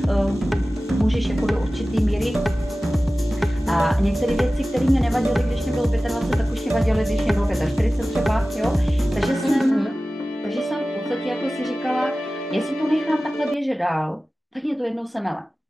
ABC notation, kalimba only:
X:1
M:4/4
L:1/16
Q:"Swing 16ths" 1/4=124
K:Dm
V:1 name="Kalimba"
D z F z D z A C z G z D z2 F z | D z A d z G z D D z F z D z A d | z G z D z2 F z D z A d z G z D | D z F z D z A d z G z D z2 F z |
D z A d z G z D D z F z A, z G A, | D z F z D z A d z G z D D z F z | D z A d z G z D D z F z D z A d |]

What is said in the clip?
um, můžeš jako do určitý míry a některé věci, které mě nevadily, když mě bylo 25, tak už mě vadily, když mě bylo 45 třeba, jo. Takže jsem, mm-hmm. takže jsem v podstatě jako si říkala, jestli to nechám takhle běžet dál, tak mě to jednou semele.